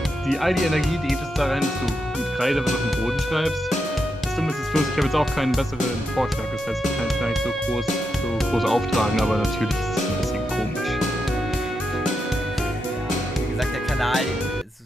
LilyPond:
<<
  \new Staff \with { instrumentName = "Alto saxophone" } { \time 4/4 \key b \lydian \tempo 4 = 115 f'8 fis'4 f'4 fis'4 fis'8 | b'2. dis''4 | fis'8 gis'4 fis'4 r4 gis'8 | cis''2. cis''4 |
eis'8 fis'4 eis'4 fis'8 dis''4 | fis'8 gis'4 fis'4 gis'8 b'4 | eis'8 fis'4 r8 gis'4 ais'8 b'8 | }
  \new Staff \with { instrumentName = "FM electric piano" } { \time 4/4 \key b \lydian r1 | r1 | r1 | r1 |
<cis' eis' fis' ais'>8 <cis' fis' ais' eis''>8. r16 <fis cis' eis' ais'>4. r8 <b dis' fis' b'>8~ | <b dis' fis' b'>16 r16 <b dis' fis' cis''>8. r16 <b d' dis' fis' b'>4 r16 <b dis' fis' b'>4 r16 | <b dis' fis' gis'>8 <b dis' fis' b'>8. r16 <ais b dis' fis' gis'>4. r4 | }
  \new Staff \with { instrumentName = "String machine" } { \time 4/4 \key b \lydian << { r1 | r1 | r1 | r1 |
<cis ais eis''>2.~ <cis ais eis''>8 <dis b fis'>8~ | <dis b fis'>1~ | <dis b fis'>1 | } \\ { r1 | r1 | r1 | r1 |
fis1~ | fis1 | gis1 | } >> }
  \new Staff \with { instrumentName = "Fingered electric bass" } { \clef bass \time 4/4 \key b \lydian fis,,8 r16 fis,,16 f,,8 fis,,8 r8 aes,,8 r16 fis,,16 b,,16 ais,,16 | b,,8 r16 b,,16 ais,,8 gis,,8 r8 fis,,8 r8 g,,8 | gis,,8 r16 gis,,16 fis,,8 gis,,8 r8 gis,,8 r16 fis,,16 g,,16 gis,,16 | a,,8 r16 a,,16 cis,8 a,,8 r8 gis,,8 r8 eis,,8 |
fis,,8 r16 fis,,16 eis,,8 fis,,8 r8 gis,,8 r16 fis,,16 b,,16 ais,,16 | b,,8 r16 b,,16 ais,,8 gis,,8 r8 fis,,8 r8 g,,8 | gis,,8 r16 gis,,16 fis,,8 gis,,8 r8 gis,,8 r16 fis,,16 g,,16 gis,,16 | }
  \new DrumStaff \with { instrumentName = "Drums" } \drummode { \time 4/4 <hh bd>8 hh8 <hh sn>8 <hh bd>8 <hh bd>8 <hh bd>8 <hh sn>16 hh16 <hh bd>8 | hh8 hh8 <hh sn>8 <hh bd>8 <hh bd>8 hh8 <hh sn>16 hh16 <hh bd>8 | <hh bd>8 hh16 hh16 <hh sn>8 <hh bd>8 <hh bd>8 <hh bd>8 <hh sn>8 hh8 | <hh bd>8 hh8 <hh sn>8 <hh bd>8 <hh bd>8 hh8 <hh sn>16 hh16 <hh bd>8 |
<hh bd>8 hh8 <hh sn>8 <hh bd>8 <hh bd>8 <hh bd>8 <hh sn>16 hh16 <hh bd>8 | hh8 hh8 <hh sn>8 <hh bd>8 <hh bd>8 hh8 <hh sn>16 hh16 <hh bd>8 | <hh bd>8 hh8 <hh sn>8 <hh bd>8 <hh bd>8 <hh bd>8 <hh sn>8 hh8 | }
>>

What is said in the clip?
die, all die Energie, die geht es da rein, dass du mit Kreide was auf dem Boden schreibst. Das Dumme ist jetzt bloß, ich habe jetzt auch keinen besseren Vorschlag. Das heißt, ich kann es gar nicht so groß, so mhm. groß auftragen, aber natürlich ist es ein bisschen komisch. Ja, also wie gesagt, der Kanal, den, äh,